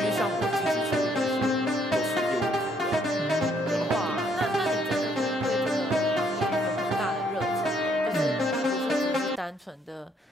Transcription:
Already playing: G2 D3 D#4 D#5
0.15 F4 F5
0.41 G4 G5, frame drum
0.52 G4 G5
0.65 D#4 D#5, frame drum
0.91 D4 D5, frame drum
1.15 C4 C5, frame drum
1.41 C4 C5, frame drum
1.67 D4 D5, frame drum
1.91 D#4 D#5, frame drum
2.16 F4, frame drum
2.40 G4 G5, frame drum
2.53 G4 G5
2.66 frame drum
2.79 F4 F5
2.91 D#4 D#5, frame drum
3.04 D4 D5
3.17 frame drum
3.29 D#4 D#5
3.41 C4 C5, frame drum
3.66 D4 D5, frame drum
3.90 G2 D3 D#4 D#5, frame drum
4.16 F4 F5, frame drum
4.41 G4 G5, frame drum
4.54 G4
4.65 D#4 D#5, frame drum
4.91 D4 D5, frame drum
5.15 C4 C5, frame drum
5.41 C4 C5, frame drum
5.65 D4, frame drum
5.91 D#4 D#5, frame drum
6.16 F4 F5, frame drum
6.40 G4 G5, frame drum
6.52 D#4 D#5
6.66 frame drum
6.77 F4 F5
6.90 G4 G5, frame drum
7.39 F4 F5, frame drum
7.63 D#4 D#5, frame drum
7.90 G2 D3
8.07 F5
8.13 D4 D#5
8.23 D5
8.31 D#5
8.39 C4 C5
8.53 A#3
8.63 C4 C5
8.87 D4 D5
9.14 C4 C5

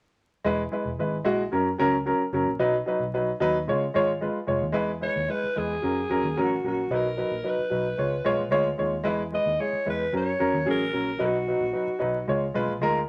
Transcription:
0.44 E1 G#3 E4 B4
0.72 G#3 E4 B4
0.85 E1
0.99 G#1 G#3 E4 B4
1.24 A#1 G#3 E4 F#4
1.52 F#2 F#3 C#4 A#4
1.79 C#2 F#3 C#4 A#4
2.06 F#3 C#4 A#4
2.32 F#1 F#3 C#4 A#4
2.46 A#1
2.59 B1 F#3 D#4 B4
2.86 F#3 D#4 B4
3.00 B1
3.14 F#3 D#4 B4
3.40 D#2 F#3 D#4 B4
3.67 C#3 G#3 F4 C#5
3.94 G#1 G#3 F4 C#5
4.21 G#3 F4 B4
4.47 F1 G#3 F4 C#5
4.62 D#2
4.72 G#3 E4 B4
5.01 G#3 E4 B4 C#5
5.16 D#2
5.28 G#3 E4 B4
5.44 muted picked electric bass stroke
5.56 E2 G#3 E4 G#4 B4
5.82 F#2 F#3 C#4 A#4
6.10 F2 F#3 C#4 A#4
6.24 D#2
6.37 A1 F#3 C#4 F#4 A#4
6.64 A#1 F#3 C#4 F#4 A#4
6.91 B1 F#3 D#4 B4
6.95 A#4
7.17 F#3 D#4 B4
7.31 A#1
7.44 F#3 D#4 B4
7.49 B4
7.59 muted picked electric bass stroke
7.70 B1 F#3 D#4 B4
7.98 C#2 G#3 F4 C#5
8.25 B1 G#3 F4 C#5
8.39 A#1
8.51 D2 G#3 F4 C#5
8.78 D#2 G#3 F4 C#5
9.04 E2 G#3 E4 B4
9.32 G#3 E4 B4 D#5
9.46 D#2
9.59 G#3 E4 G#4 C#5
9.73 muted picked electric bass stroke
9.86 E2 G#3 E4 B4
10.13 F#2 F#3 C#4 A#4
10.17 C#5
10.39 F2 F#3 C#4 A#4
10.54 D#2
10.65 A1 F#3 C#4 G#4
10.70 A#4
10.93 A#1 F#3 C#4 A#4
11.19 B1 F#3 D#4 B4
11.25 F#4
11.47 F#3 D#4 B4
11.61 A#1
11.73 F#3 D#4 B4
11.87 muted picked electric bass stroke
11.99 B1 F#3 D#4 B4
12.28 C#2 G#3 F4 C#5
12.54 B1 G#3 F4 B4
12.68 A#1
12.82 D2 G#3 F4 A#4

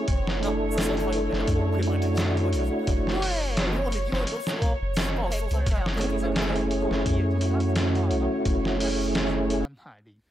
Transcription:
Already playing: C#5
0.08 F#1, kick, closed hi-hat
0.27 snare
0.40 A3 D4, closed hi-hat
0.45 E4 A4
0.78 snare, closed hi-hat
0.97 closed hi-hat
1.13 closed hi-hat
1.33 F#1, snare
1.48 F#2, kick, closed hi-hat
1.79 A3 D4, closed hi-hat
1.84 E4 F#4
2.02 closed hi-hat
2.17 snare, closed hi-hat
2.37 closed hi-hat
2.53 B1, closed hi-hat
2.87 F#1, kick, closed hi-hat
3.07 snare
3.22 open hi-hat
3.57 snare, closed hi-hat
3.92 closed hi-hat
4.12 F#1, snare
4.27 closed hi-hat
4.47 snare
4.62 kick, closed hi-hat
4.82 F#1
4.97 snare, closed hi-hat
5.32 closed hi-hat
5.51 C#2, closed hi-hat
5.66 F#1, kick, closed hi-hat
5.86 snare
5.97 A3 C#4
6.01 E4, closed hi-hat
6.05 G#4
6.36 snare, closed hi-hat
6.56 closed hi-hat
6.71 closed hi-hat
6.91 F#1, snare
7.06 F#2, kick, closed hi-hat
7.37 A3 C#4
7.41 E4 F#4, closed hi-hat
7.60 closed hi-hat
7.76 snare, closed hi-hat
7.95 closed hi-hat
8.11 B1, closed hi-hat
8.45 F#1, kick, closed hi-hat
8.65 snare
8.76 A3 C#4
8.80 E4 G#4, open hi-hat
9.15 snare, closed hi-hat
9.50 closed hi-hat

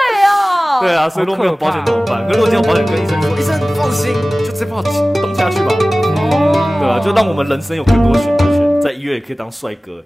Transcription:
1.65 G2
1.87 A#3
2.07 G3
2.33 A3
2.46 A#3
2.63 A3
2.75 G3
2.87 F#3
2.97 G3
3.09 D#3
3.22 D3
3.30 D3
3.37 D3
3.46 D3
3.52 D3
3.61 D3
3.68 D3
3.75 D3
3.83 D3
3.91 D3
3.99 D3
4.07 D3
4.14 D3
4.22 D3
4.31 D3
4.39 D3
4.76 G2
4.85 D4
5.15 G4
5.38 F#4
5.56 G4
5.70 A4
5.80 G4
5.92 F#4
6.03 G4
6.16 D#4
6.31 D4
6.54 G3
7.87 G1 A#3, frame drum
8.14 D4, frame drum
8.39 D4, frame drum

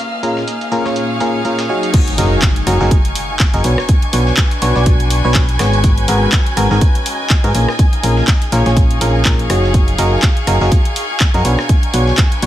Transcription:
Already playing: A#3 C#4 D#5 F5 F6
0.05 G#4
0.23 A#2 C#4 D#4 F4 G#4 A#4, closed hi-hat
0.37 snare
0.48 closed hi-hat
0.52 F5
0.61 closed hi-hat
0.72 A#2 C#4 F4 G#4 A#4 C#6, closed hi-hat
0.85 A#2 C#4 F4 G#4 C#5, snare
0.96 closed hi-hat
1.20 A#2 C#4 F4 G#4 A#4, closed hi-hat
1.45 A#2 C#4 F4 G#4 A#4, closed hi-hat
1.59 snare, closed hi-hat
1.69 F#3 D#4 F#4 G#4 C#5
1.83 closed hi-hat
1.94 G#5 G#6, kick, closed hi-hat, crash, impact
2.08 closed hi-hat
2.18 F#1 F#3 D#4 F#4 G#4 A#4, closed hi-hat, open hi-hat
2.42 kick, snare, clap, closed hi-hat
2.56 closed hi-hat
2.67 F#1 F#3 D#4 F#4 G#4 A#4, cross-stick, closed hi-hat, open hi-hat
2.81 F#1 F#3 D#4 F#4 G#4 A#4, snare
2.91 kick, closed hi-hat
3.05 closed hi-hat
3.15 closed hi-hat, open hi-hat
3.40 kick, snare, clap, closed hi-hat
3.54 F#1 D#4 F#4 G#4 A#4, closed hi-hat
3.64 B1 B2 D4 F#4 B4 C#5, closed hi-hat, open hi-hat
3.78 cross-stick, snare
3.89 kick, closed hi-hat
4.02 closed hi-hat
4.10 B1 B2 D4 F#4 B4 C#5, closed hi-hat, open hi-hat
4.27 snare
4.37 kick, snare, clap, closed hi-hat
4.51 closed hi-hat
4.62 B1 B2 D4 F#4 B4 C#5, closed hi-hat, open hi-hat
4.76 B1 B2 D4 F#4 B4 D5, snare
4.86 kick, closed hi-hat
5.00 closed hi-hat
5.10 closed hi-hat, open hi-hat
5.24 B1 B2 D4 F#4 B4 C#5
5.35 kick, snare, clap, closed hi-hat
5.49 closed hi-hat
5.59 G#1 G#2 B3 F#4 G#4 C#5, cross-stick, snare, closed hi-hat, open hi-hat
5.73 closed hi-hat
5.84 C#4, kick, closed hi-hat
5.98 closed hi-hat
6.08 G#1 G#2 B3 F#4 G#4 A#4, closed hi-hat, open hi-hat
6.32 kick, snare, clap, closed hi-hat
6.46 closed hi-hat
6.57 G#1 G#2 B3 F#4 G#4 A#4, cross-stick, closed hi-hat, open hi-hat
6.61 D#5
6.71 G#1 G#2 B3 F#4 G#4 A#4, snare
6.81 kick, closed hi-hat
6.95 closed hi-hat
7.06 closed hi-hat, open hi-hat
7.30 kick, snare, clap, closed hi-hat
7.44 G#2 B3 F#4 G#4 A#4, closed hi-hat
7.55 A#1 A#2 C#4 D#4 F4 G#4 A#4, closed hi-hat, open hi-hat
7.68 cross-stick, snare
7.79 F5, kick, closed hi-hat
7.93 G#4, closed hi-hat
8.03 A#1 A#2 C#4 F4 G#4 A#4, closed hi-hat, open hi-hat
8.17 snare
8.28 kick, snare, clap, closed hi-hat
8.42 closed hi-hat
8.52 A#1 A#2 C#4 F4 G#4 A#4 C#6, closed hi-hat, open hi-hat
8.66 A#1 A#2 C#4 F4 G#4 C#5, snare, closed hi-hat
8.77 kick, closed hi-hat
8.91 closed hi-hat
9.01 A#1 A#2 C#4 F4 G#4 A#4, closed hi-hat, open hi-hat
9.25 A#1 A#2 C#4 F4 G#4 A#4, kick, snare, clap, closed hi-hat
9.39 closed hi-hat
9.50 F#1 F#3 D#4 F#4 G#4 C#5, cross-stick, closed hi-hat, open hi-hat
9.64 snare
9.74 G#5 G#6, kick, closed hi-hat
9.88 closed hi-hat
9.98 F#1 F#3 D#4 F#4 G#4 A#4, closed hi-hat, open hi-hat
10.23 kick, snare, clap, closed hi-hat
10.37 closed hi-hat
10.47 F#1 F#3 D#4 F#4 G#4 A#4, cross-stick, closed hi-hat, open hi-hat
10.61 F#1 F#3 D#4 F#4 G#4 A#4, snare
10.72 kick, closed hi-hat
10.85 closed hi-hat
10.96 closed hi-hat, open hi-hat
11.20 kick, snare, clap, closed hi-hat
11.34 F#2 D#4 F#4 G#4 A#4, closed hi-hat
11.45 B1 B2 D4 F#4 B4 C#5, closed hi-hat, open hi-hat
11.59 cross-stick, snare
11.69 kick, closed hi-hat
11.83 closed hi-hat
11.94 B1 B2 D4 F#4 B4 C#5, closed hi-hat, open hi-hat
12.08 F#4, snare
12.18 kick, snare, clap, closed hi-hat
12.32 B4, closed hi-hat
12.42 B1 B2 D4 F#4 B4 C#5, closed hi-hat, open hi-hat

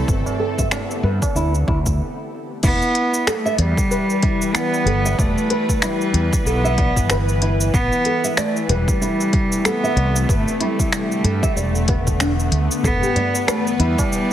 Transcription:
Already playing: A3 G4 A4
0.08 G1 D3, kick, shaker
0.26 B3, tabla na, tabla ge, shaker
0.39 A4
0.58 E5, kick, tabla ge, shaker
0.71 D5, finger snap, tabla na, shaker
0.91 shaker
1.03 G2 B4
1.22 kick, tabla na, tabla tin, shaker
1.35 D2 E4, shaker
1.54 shaker
1.67 D2 E4, kick, tabla na
1.86 kick, shaker
2.63 E1 E3 B3 E4, kick, crash, shaker
2.74 G3
2.82 B4, shaker
2.95 closed hi-hat
3.14 shaker
3.27 A3 A4, finger snap, shaker
3.45 E5, shaker
3.58 E2 G3 D5, closed hi-hat
3.77 kick, shaker
3.91 B4, shaker
4.10 shaker
4.23 E4, kick, closed hi-hat
4.42 shaker
4.55 B3, finger snap, shaker
4.74 shaker
4.86 G1 A4, closed hi-hat
5.05 E5, shaker
5.18 E1 A3 D5, kick, shaker
5.38 shaker
5.50 B4, closed hi-hat
5.69 kick, shaker
5.82 G3 E4, finger snap, shaker
6.01 shaker
6.13 E2, closed hi-hat
6.33 kick, shaker
6.45 B1 B3 A4, shaker
6.64 E5, shaker
6.78 D5, kick, closed hi-hat
6.96 G1, kick, shaker
7.10 B4, finger snap, shaker
7.29 shaker
7.42 E4, closed hi-hat
7.61 shaker
7.74 A1 B3, kick, shaker
7.91 A3, shaker
8.05 A4, closed hi-hat
8.24 E5, shaker
8.37 A3 D5, finger snap, shaker
8.56 C3, shaker
8.69 E1 G3 B4, closed hi-hat
8.78 A4
8.88 kick, shaker
9.01 E4, shaker
9.21 shaker
9.33 kick, closed hi-hat
9.52 shaker
9.65 B3 A4, finger snap, shaker
9.84 E5, shaker
9.96 C2 D5, closed hi-hat
10.16 shaker
10.23 B3
10.29 G1 D3 A3 B4, kick, shaker
10.48 shaker
10.60 G3 E4, closed hi-hat
10.79 kick, shaker
10.92 finger snap, shaker
11.01 B3
11.12 shaker
11.24 G2 A4, closed hi-hat
11.43 B4 E5, kick, shaker
11.56 E1 D5, shaker
11.75 shaker
11.88 B3, kick, closed hi-hat
12.07 kick, shaker
12.20 D4, finger snap, shaker
12.40 shaker
12.52 D2, closed hi-hat
12.71 shaker
12.83 E1 E3 B3 A4, kick, tabla ge, shaker
13.02 G4, tabla ge, shaker
13.16 G3 D5, closed hi-hat, tabla ge
13.34 tabla tin, shaker
13.47 A3 B4, finger snap, tabla na, shaker
13.66 tabla tin, shaker
13.79 E2 G3 E4, closed hi-hat
13.98 kick, tabla na, tabla tin, shaker
14.13 shaker

